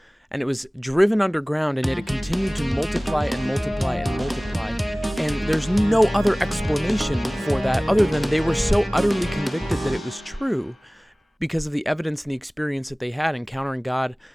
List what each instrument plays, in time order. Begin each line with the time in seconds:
1.84 overdriven electric guitar F3, kick, closed hi-hat
1.98 high conga
2.09 sub bass F1, overdriven electric guitar G#3, closed hi-hat, low conga
2.33 overdriven electric guitar G#3, snare, closed hi-hat
2.46 sub bass F1, closed hi-hat
2.58 overdriven electric guitar A#3, closed hi-hat, low conga
2.71 kick
2.82 sub bass F1, overdriven electric guitar G#3, closed hi-hat
2.96 snare
3.07 tine electric piano G#3 D#4 G4, overdriven electric guitar D#4, closed hi-hat, high conga
3.21 sub bass F1, overdriven electric guitar A#3, kick
3.32 sub bass F1, overdriven electric guitar G#3, snare, closed hi-hat
3.45 high conga
3.56 vibraphone D#5, kick, closed hi-hat, high conga
3.70 sub bass F1
3.81 overdriven electric guitar F3, vibraphone F5, kick, closed hi-hat
3.94 vibraphone F5, high conga
4.05 sub bass F1, overdriven electric guitar G#3, tine electric piano G#3 D#4 G4, kick, closed hi-hat, low conga
4.19 snare
4.30 overdriven electric guitar G#3, snare, closed hi-hat
4.43 sub bass F1
4.55 overdriven electric guitar A#3, kick, closed hi-hat, low conga
4.79 sub bass F1, overdriven electric guitar G#3, vibraphone D#5, kick, closed hi-hat
4.92 vibraphone D#5
5.04 tine electric piano G#3 D#4 G4, overdriven electric guitar D#4, open hi-hat, high conga
5.17 sub bass F1, overdriven electric guitar A#3, snare
5.28 sub bass F1, overdriven electric guitar G#3, closed hi-hat
5.42 high conga
5.53 snare, closed hi-hat
5.66 sub bass D#1, high conga
5.77 overdriven electric guitar D#3, tonewheel organ D#3 A#3 C#4 G#5, kick, closed hi-hat
5.92 high conga
6.01 sub bass D#1, overdriven electric guitar G3, closed hi-hat, low conga
6.27 overdriven electric guitar G3, snare, closed hi-hat
6.40 sub bass D#1, closed hi-hat
6.51 overdriven electric guitar G#3, closed hi-hat, low conga
6.65 kick
6.76 sub bass D#1, overdriven electric guitar G3, closed hi-hat
6.90 snare
7.00 overdriven electric guitar C#4, tine electric piano C#4 D#4 G#4, closed hi-hat, high conga
7.14 sub bass D#1, overdriven electric guitar G#3, kick
7.25 sub bass D#1, overdriven electric guitar G3, snare, closed hi-hat
7.39 high conga
7.49 vibraphone D#5, kick, closed hi-hat, high conga
7.63 sub bass D#1
7.74 overdriven electric guitar D#3, vibraphone A#4, kick, closed hi-hat
7.88 vibraphone A#4, high conga
7.98 sub bass D#1, overdriven electric guitar G3, tine electric piano C#4 D#4 G#4, vibraphone A#4, kick, closed hi-hat, low conga
8.12 snare
8.24 overdriven electric guitar G3, snare, closed hi-hat
8.37 sub bass D#1
8.48 overdriven electric guitar G#3, low conga
8.73 sub bass D#1, overdriven electric guitar G3, kick, closed hi-hat
8.97 tine electric piano C#4 D#4 G#4, overdriven electric guitar C#4, open hi-hat, high conga
9.11 sub bass D#1, overdriven electric guitar G#3, snare
9.22 sub bass D#1, overdriven electric guitar G3, closed hi-hat
9.36 high conga
9.47 snare, closed hi-hat
9.60 sub bass D#1, high conga
9.71 sub bass F1, tonewheel organ F3 D#4 G4 G#4, overdriven electric guitar F3, tine electric piano G#3 D#4 G4, kick, crash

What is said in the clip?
and it was driven underground, and yet it continued to multiply and multiply and multiply. And there's no other explanation for that other than they were so utterly convicted that it was true because of the evidence and the experience that they had encountering God